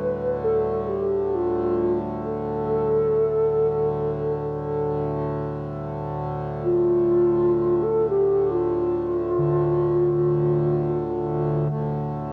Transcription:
Already playing: D2 A2 G3 B4
0.44 A4
0.88 G4
1.34 F4
2.24 A4
6.64 F4
7.82 A4
8.09 G4
8.51 F4
9.38 D3
11.69 D2 A2

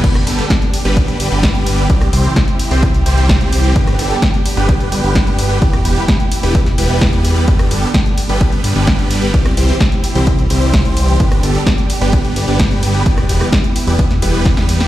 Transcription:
Already playing: B3 G4
0.04 G1 D3 G3 B3 D4 G4 B4, kick, closed hi-hat, crash, ride
0.15 cross-stick, closed hi-hat
0.27 G1 D3 G3 B3 G4 A4, open hi-hat, ride
0.39 closed hi-hat
0.50 kick, snare, closed hi-hat, ride
0.62 closed hi-hat
0.74 open hi-hat, ride
0.85 G1 D3 G3 B3 G4 B4, closed hi-hat
0.97 kick, closed hi-hat, ride
1.08 closed hi-hat
1.20 G1 D3 G3 B3 G4 B4, open hi-hat, ride
1.32 G1 D3 G3 B3 G4 B4, closed hi-hat
1.43 kick, snare, closed hi-hat, ride
1.55 closed hi-hat
1.67 open hi-hat, ride
1.78 closed hi-hat
1.90 C2 E3 G3 C4 E4 G4 D5, kick, closed hi-hat, ride
2.01 cross-stick, closed hi-hat
2.13 C2 E3 G3 C4 G4 C5, open hi-hat, ride
2.25 closed hi-hat
2.36 kick, snare, closed hi-hat, ride
2.48 closed hi-hat
2.59 open hi-hat, ride
2.71 C2 E3 G3 C4 G4 C5, open hi-hat
2.83 kick, closed hi-hat, ride
2.94 closed hi-hat
3.06 C2 E3 G3 C4 G4 C5, open hi-hat, ride
3.18 closed hi-hat
3.29 kick, snare, closed hi-hat, ride
3.41 C2 E3 G3 C4 G4 C5, closed hi-hat
3.53 open hi-hat, ride
3.64 closed hi-hat
3.76 G1 D3 G3 B3 D4 G4 B4, kick, closed hi-hat, ride
3.87 cross-stick, closed hi-hat
3.99 G1 D3 G3 B3 G4 A4, open hi-hat, ride
4.11 closed hi-hat
4.22 kick, snare, closed hi-hat, ride
4.34 closed hi-hat
4.46 open hi-hat, ride
4.57 G1 D3 G3 B3 G4 B4, closed hi-hat
4.69 kick, closed hi-hat, ride
4.80 closed hi-hat
4.92 G1 D3 G3 B3 G4 B4, open hi-hat, ride
5.04 G1 D3 G3 B3 G4 B4, closed hi-hat
5.15 kick, snare, closed hi-hat, ride
5.27 closed hi-hat
5.39 open hi-hat, ride
5.50 closed hi-hat
5.62 E1 E3 G3 B3 E4 G4 D5, kick, closed hi-hat, ride
5.73 cross-stick, closed hi-hat
5.85 E1 E3 G3 B3 G4 B4, open hi-hat, ride
5.97 closed hi-hat
6.08 kick, snare, closed hi-hat, ride
6.20 closed hi-hat
6.32 open hi-hat, ride
6.43 E1 E3 G3 B3 G4 B4, open hi-hat
6.55 kick, closed hi-hat, ride
6.66 snare, closed hi-hat
6.78 E1 E3 G3 B3 G4 B4, open hi-hat, ride
6.90 closed hi-hat
7.01 kick, snare, closed hi-hat, ride
7.13 E2 E3 G3 B3 G4 B4, closed hi-hat
7.25 open hi-hat, ride
7.36 closed hi-hat
7.48 G1 D3 G3 B3 D4 G4 B4, kick, closed hi-hat, ride
7.59 cross-stick, closed hi-hat
7.71 G1 D3 G3 B3 G4 A4, open hi-hat, ride
7.83 closed hi-hat
7.94 kick, snare, closed hi-hat, ride
8.06 closed hi-hat
8.18 open hi-hat, ride
8.29 G1 D3 G3 B3 G4 B4, closed hi-hat
8.41 kick, closed hi-hat, ride
8.52 closed hi-hat
8.64 G1 D3 G3 B3 G4 B4, open hi-hat, ride
8.76 G1 D3 G3 B3 G4 B4, closed hi-hat
8.87 kick, snare, closed hi-hat, ride
8.99 closed hi-hat
9.11 open hi-hat, ride
9.22 closed hi-hat
9.34 C2 E3 C4 E4 G4, kick, closed hi-hat, ride
9.46 cross-stick, closed hi-hat
9.57 C2 E3 G3 C4 G4 C5, open hi-hat, ride
9.69 closed hi-hat
9.80 kick, snare, closed hi-hat, ride
9.92 closed hi-hat
10.04 open hi-hat, ride
10.15 C2 E3 G3 C4 G4 C5, open hi-hat
10.27 kick, closed hi-hat, ride
10.39 closed hi-hat
10.50 C2 E3 G3 C4 G4 C5, open hi-hat, ride
10.62 closed hi-hat
10.74 kick, snare, closed hi-hat, ride
10.85 C2 E3 G3 C4 G4 C5, closed hi-hat
10.97 open hi-hat, ride
11.08 closed hi-hat
11.20 G1 D3 G3 B3 D4 G4 B4, kick, closed hi-hat, ride
11.32 cross-stick, closed hi-hat
11.43 G1 D3 G3 B3 G4 A4, open hi-hat, ride
11.55 closed hi-hat
11.67 kick, snare, closed hi-hat, ride
11.78 closed hi-hat
11.90 open hi-hat, ride
12.01 G1 D3 G3 B3 G4 B4, closed hi-hat
12.13 kick, closed hi-hat, ride
12.25 closed hi-hat
12.36 G1 D3 G3 B3 G4 B4, open hi-hat, ride
12.48 G1 D3 G3 B3 G4 B4, closed hi-hat
12.59 kick, snare, closed hi-hat, ride
12.71 closed hi-hat
12.83 open hi-hat, ride
12.94 closed hi-hat
13.06 E1 E3 G3 B3 E4 G4, kick, closed hi-hat, ride
13.18 cross-stick, closed hi-hat
13.29 E1 E3 G3 B3 G4 B4, open hi-hat, ride
13.41 cross-stick, closed hi-hat
13.53 kick, snare, closed hi-hat, ride
13.64 closed hi-hat
13.76 open hi-hat, ride
13.87 E1 E3 G3 B3 G4 B4, open hi-hat
13.99 kick, closed hi-hat, ride
14.11 snare, closed hi-hat
14.22 E1 E3 G3 B3 G4 B4, open hi-hat, ride
14.34 closed hi-hat
14.46 kick, snare, closed hi-hat, ride
14.57 E2 E3 G3 B3 G4 B4, snare, closed hi-hat
14.69 open hi-hat, ride
14.80 snare, closed hi-hat

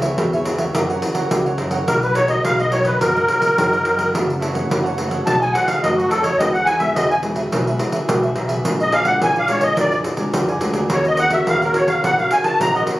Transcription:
Already playing: C#2 C#3
0.01 B3 E4 G#4 B4 C#5 E5, pandeiro
0.18 E2 G#2 E4 B4 C#5 E5, pandeiro
0.33 B3 E4 G#4 B4 C#5 E5, pandeiro
0.45 B3 E4 G#4, pandeiro
0.58 B4 C#5 E5, pandeiro
0.75 F#2 E3 A#3 C#4 E4 A#4 C#5 F#5, pandeiro
0.89 E3 A#3 C#4 A#4 C#5 F#5, pandeiro
1.01 muted cavaquinho stroke, pandeiro
1.14 A#4 C#5 F#5, pandeiro
1.31 C#2 C#3 E3 A#3 C#4, pandeiro
1.46 A#4 C#5 F#5, pandeiro
1.58 F#2 E4 A#4 C#5 F#5, pandeiro
1.71 A#4 C#5 F#5, pandeiro
1.87 B1 B2 F#3 A#3 D#4 A#4 B4 D#5, pandeiro
2.03 B4, muted cavaquinho stroke, pandeiro
2.14 D#4 A#4 B4 C#5 D#5, pandeiro
2.27 F#3 A#3 D#4 A#4 B4 D#5, pandeiro
2.44 B1 F#2 D#4 A#4 B4 D#5 F5, pandeiro
2.58 F#3 A#3 D#4 A#4 B4 D#5, pandeiro
2.72 F#3 A#3 D#4 C#5, pandeiro
2.84 A#4 B4 D#5, pandeiro
3.00 F#2 B2 D#4 A#4 B4 D#5, pandeiro
3.15 F#3 A#3 D#4 A#4 B4 D#5, pandeiro
3.28 muted cavaquinho stroke, pandeiro
3.40 A#4 B4 D#5, pandeiro
3.57 F#2 F#3 A#3 D#4, pandeiro
3.71 A#4 B4 D#5, pandeiro
3.83 F#2 D#4 A#4 B4 D#5, pandeiro
3.97 A#4 B4 D#5, pandeiro
4.12 F#1 F#2 E3 A3 C#4 E4 A4 C#5 F#5, pandeiro
4.29 muted cavaquinho stroke, pandeiro
4.40 E4 A4 C#5 F#5, pandeiro
4.53 E3 A3 C#4 A4 C#5 F#5, pandeiro
4.70 F#1 C#3 E4 A4 C#5 F#5, pandeiro
4.83 A4 C#5 F#5, pandeiro
4.97 E3 A3 C#4, pandeiro
5.09 A4 C#5 F#5, pandeiro
5.26 B1 B2 F#3 A3 D#4 A4 B4 D#5 A5, pandeiro
5.40 F#3 A3 D#4 A4 B4 D#5 G#5, pandeiro
5.53 F#5, muted cavaquinho stroke, pandeiro
5.66 A4 B4 D#5 F5, pandeiro
5.82 F#2 F#3 A3 D#4 D#5, pandeiro
5.96 F#4 A4 B4 D#5, pandeiro
6.09 F2 D#4 A4 B4 D#5, pandeiro
6.23 A4 B4 C#5 D#5, pandeiro
6.38 E2 E3 G#3 B3 D#4 G#4 D#5 E5, pandeiro
6.53 F#5, muted cavaquinho stroke, pandeiro
6.65 D#4 G#4 B4 E5 G#5, pandeiro
6.79 G#3 B3 D#4 G#4 B4 E5, pandeiro
6.95 E2 B2 D#4 G#4 B4 D#5 E5, pandeiro
7.10 G#4 B4 E5 G#5, pandeiro
7.23 G#3 B3 D#4, pandeiro
7.36 G#4 B4 E5, pandeiro
7.52 B1 E3 G#3 B3 D#4 G#4 B4 E5, pandeiro
7.67 G#3 B3 D#4 G#4 B4 E5, pandeiro
7.79 muted cavaquinho stroke, pandeiro
7.92 G#4 B4 E5, pandeiro
8.09 B1 B2 G#3 B3 D#4, pandeiro
8.23 G#4 B4 E5, pandeiro
8.35 B1 D#4 G#4 B4 E5, pandeiro
8.48 G#4 B4 E5, pandeiro
8.65 A#1 A#2 G#3 D4 F4 A#4 D5 G#5, pandeiro
8.79 D#5, muted cavaquinho stroke, pandeiro
8.91 D4 A#4 D5 F5 G#5, pandeiro
9.04 G#3 D4 F4 A#4 D5 F#5 G#5, pandeiro
9.21 A#1 F3 D4 A#4 D5 G#5, pandeiro
9.36 A#4 D5 F5 G#5, pandeiro
9.48 G#3 D4 F4 C#5, pandeiro
9.61 A#4 D5 D#5 G#5, pandeiro
9.77 F2 A#2 G#3 D4 F4 A#4 D5 G#5, pandeiro
9.92 A#4 D5 G#5, pandeiro
10.04 muted cavaquinho stroke, pandeiro
10.17 G#3 D4 F4 A#4 D5 G#5, pandeiro
10.34 F2 F3, pandeiro
10.49 A#4 D5 G#5, pandeiro
10.61 D2 G#3 D4 F4 A#4 D5 G#5, pandeiro
10.74 A#4 D5 G#5, pandeiro
10.90 D#2 D#3 C#4 D#4 F#4 A#4 C#5 F#5, pandeiro
11.05 D#5, muted cavaquinho stroke, pandeiro
11.17 D#4 A#4 C#5 F#5, pandeiro
11.30 C#4 F#4 A#4 C#5 E5 F#5, pandeiro
11.46 D#2 A#2 D#4 A#4 C#5 F5 F#5, pandeiro
11.62 C#4 F#4 A#4 C#5 F#5, pandeiro
11.74 C#4 F#4 A#4 C#5, pandeiro
11.86 A#4 C#5 F5 F#5, pandeiro
12.03 A#1 D#4 A#4 C#5 F#5, pandeiro
12.17 C#4 F#4 A#4 C#5 F5 F#5, pandeiro
12.30 G#5, muted cavaquinho stroke, pandeiro
12.42 A#4 C#5 F#5 A5, pandeiro
12.60 A#1 A#2 C#4 F#4 A#4 A#5, pandeiro
12.74 A#4 C#5 D#5 F#5, pandeiro
12.86 A#1 D#4 A#4 C#5 F#5, pandeiro

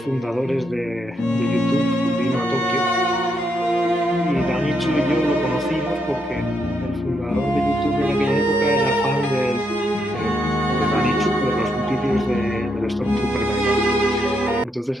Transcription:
Already playing: A#2 C#4 F4 A#4 C#5
0.07 C#4
0.45 F3
0.82 C#4
1.18 A#2 F3 C#4 C#5
1.46 F3
1.75 C#4
2.05 F4
2.33 F#4 A#4 F#5
2.61 C#5
2.87 F5
3.13 A#5
3.37 F4 F5
3.61 A#4
3.85 F4
4.11 F3
4.36 C2 D#4 D#5
4.61 C3
4.86 C4
5.12 F4
5.37 A4
5.62 C5
5.86 F5
6.11 A5
6.36 A#1
6.60 F2
6.83 C#4
7.07 F4
7.30 C#2 G#3 F4 F5
7.55 G#2
7.79 C#4
8.02 F4 G#4 G#5
8.27 G#4 A#4 A#5
8.53 C#5
8.77 F5
9.00 G#5
9.22 G#4 F5 G#5
9.46 G#4
9.70 F4
9.94 G#2
10.16 D#2 F#4 F#5
10.44 D#3
10.68 C4
10.93 D#4
11.17 G#4
11.41 C5
11.64 D#5
11.87 G#5
12.10 C#2
12.34 G#2
12.58 C#4
12.81 F4
13.05 C#2 B3 G#4 G#5
13.30 G#2
13.53 C#4
13.77 F4
14.01 G#4
14.24 C#5
14.47 A#4 F5 A#5

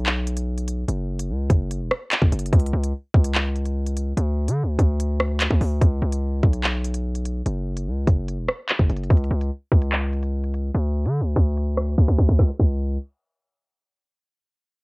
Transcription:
Already playing: B1
0.06 clap
0.27 closed hi-hat
0.37 closed hi-hat
0.58 closed hi-hat
0.68 closed hi-hat
0.88 F#1, closed hi-hat
1.19 closed hi-hat
1.29 C#2
1.50 F#1, kick, closed hi-hat
1.71 closed hi-hat
1.81 E1
1.91 cross-stick
2.12 clap, closed hi-hat
2.22 F#1, kick
2.32 F#1, closed hi-hat, open hi-hat
2.39 closed hi-hat
2.46 closed hi-hat
2.53 C#2, kick, closed hi-hat
2.60 closed hi-hat
2.66 closed hi-hat
2.73 C#2
2.84 closed hi-hat
3.14 C#2, kick
3.25 closed hi-hat
3.35 clap
3.56 closed hi-hat
3.66 closed hi-hat
3.86 closed hi-hat
3.97 closed hi-hat
4.17 D2, closed hi-hat
4.48 D3, closed hi-hat
4.63 D2
4.79 D2, kick, closed hi-hat
5.00 closed hi-hat
5.20 cross-stick
5.40 clap, closed hi-hat
5.51 D2, kick
5.61 D2, open hi-hat
5.81 C#2, kick, closed hi-hat
6.02 C#2
6.12 closed hi-hat
6.43 B1, kick
6.53 closed hi-hat
6.64 clap
6.84 closed hi-hat
6.94 closed hi-hat
7.15 closed hi-hat
7.25 closed hi-hat
7.46 F#1, closed hi-hat
7.77 closed hi-hat
7.87 C#2
8.07 F#1, kick, closed hi-hat
8.28 closed hi-hat
8.38 E1
8.49 cross-stick
8.69 clap, closed hi-hat
8.79 F#1, kick
8.90 F#1, closed hi-hat, open hi-hat
8.97 closed hi-hat
9.03 closed hi-hat
9.10 C#2, kick, closed hi-hat
9.17 closed hi-hat
9.24 closed hi-hat
9.31 C#2
9.41 closed hi-hat
9.72 C#2, kick
9.82 closed hi-hat
9.92 clap
10.13 closed hi-hat
10.23 closed hi-hat
10.44 closed hi-hat
10.54 closed hi-hat
10.74 D2, closed hi-hat
11.05 D3, closed hi-hat
11.21 D2
11.36 D2, kick, closed hi-hat
11.57 closed hi-hat
11.77 cross-stick
11.98 D2, kick, closed hi-hat
12.08 D2, kick
12.18 D2, kick
12.29 D2, kick
12.39 C#2, kick, snare
12.60 C#2, kick, crash

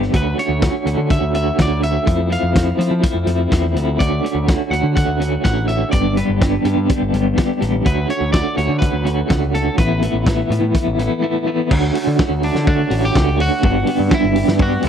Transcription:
Already playing: G2 D3 G3 B3 D4 G4
0.03 snare
0.13 D2 D3 A3 C#4 F#4 B4, kick, closed hi-hat
0.38 D3 A3 C#4 F#4 C#5, closed hi-hat
0.49 D2
0.62 D3 A3 C#4 F#4, kick, snare, closed hi-hat
0.85 D2 D3 A3 C#4 F#4, closed hi-hat
0.97 D3
1.09 D3 A3 C#4 F#4 E5, kick, closed hi-hat
1.21 D2
1.34 D3 A3 C#4 F#4 E5, closed hi-hat
1.58 D2 D3 A3 C#4 F#4 D5, kick, snare, closed hi-hat
1.83 D3 A3 C#4 F#4 E5, closed hi-hat
2.06 F2 F3 A3 C4 E4, kick, closed hi-hat
2.29 F3 A3 C4 E4 F5, closed hi-hat
2.43 F2
2.54 F3 A3 C4 E4, kick, snare, closed hi-hat
2.78 F3 A3 C4 E4, closed hi-hat
2.91 F3
3.02 F3 A3 C4 E4, kick, closed hi-hat
3.14 F2
3.26 F2 F3 A3 C4 E4, closed hi-hat
3.51 E2 F3 A3 C4 E4, kick, snare, closed hi-hat
3.75 D2 F3 A3 C4 E4, closed hi-hat
3.99 D2 D3 A3 C#4 F#4 D5, kick, closed hi-hat
4.23 D3 A3 C#4 F#4, closed hi-hat
4.35 D2
4.47 D3 A3 C#4 F#4, kick, snare, closed hi-hat
4.71 D2 D3 A3 C#4 F#4 F#5, closed hi-hat
4.83 D3
4.96 D3 A3 C#4 F#4 F#5, kick, closed hi-hat
5.08 D2
5.19 D3 A3 C#4 F#4, closed hi-hat
5.44 A1 D3 A3 C#4 F#4 F#5, kick, snare, closed hi-hat
5.68 D3 A3 C#4 F#4 E5, closed hi-hat
5.91 G1 G2 D3 G3 B3 D4 G4 D5, kick, closed hi-hat
6.16 G2 D3 G3 B3 D4 G4 B4, closed hi-hat
6.29 G1
6.40 G2 D3 G3 B3 D4 G4, kick, snare, closed hi-hat
6.64 G2 D3 G3 B3 D4 G4, closed hi-hat
6.77 G2
6.89 G2 D3 G3 B3 D4 G4, kick, closed hi-hat
7.01 G1
7.13 G1 G2 D3 G3 B3 D4 G4, closed hi-hat
7.36 G2 D3 G3 B3 D4 G4, kick, snare, closed hi-hat
7.60 A1 G2 D3 G3 B3 D4 G4, snare, closed hi-hat
7.84 D2 D3 A3 C#4 F#4 B4, kick, closed hi-hat
8.08 D3 A3 C#4 F#4 C#5, closed hi-hat
8.21 D2
8.32 D3 A3 C#4 F#4 D5, kick, snare, closed hi-hat
8.56 D2 D3 A3 C#4 F#4 C#5, closed hi-hat
8.69 D3
8.79 D3 A3 C#4 F#4 B4, kick, closed hi-hat
8.93 D2
9.04 D3 A3 C#4 F#4, closed hi-hat
9.28 C#2 D3 A3 C#4 F#4, kick, snare, closed hi-hat
9.54 D3 A3 C#4 F#4 A4, closed hi-hat
9.77 A1 A2 E3 A3 B3 E4 B4, kick, closed hi-hat
10.02 A2 E3 A3 B3 E4, closed hi-hat
10.14 A1
10.26 A2 E3 A3 B3 E4, kick, snare, closed hi-hat
10.50 A2 E3 A3 B3 E4, closed hi-hat
10.61 A2
10.75 A2 E3 A3 B3 E4, kick, closed hi-hat
10.87 A1
10.97 A1 A2 E3 A3 B3 E4, closed hi-hat
11.22 A2 E3 A3 B3 E4
11.46 A2 E3 A3 B3 E4
11.69 D2 D3 A3 C#4 F#4, kick, crash
11.94 A3 C#4 F#4, open hi-hat
12.07 D3
12.19 D3 A3 C#4 F#4, kick, snare
12.30 D2
12.43 A3 C#4 D4 F#4, open hi-hat
12.55 D3, snare
12.67 D3 A3 C#4 D4 F#4, kick
12.90 A1 D3 A3 C#4 F#4, open hi-hat
13.05 G4
13.14 C#2 D3 A3 C#4 F#4, kick, snare
13.37 D2 A3 C#4 F#4, open hi-hat
13.62 G1 G2 D3 G3 B3 D4 G4, kick
13.86 G3 B3 D4 G4, open hi-hat
13.99 G2
14.09 G2 D3 G3 B3 D4 G4, kick, snare
14.14 E4
14.24 G1
14.35 G3 B3 D4 G4, open hi-hat
14.48 G2, snare
14.59 G3 B3 D4 F#4 G4, kick
14.83 D2 G2 D3 G3 B3 D4 G4, open hi-hat

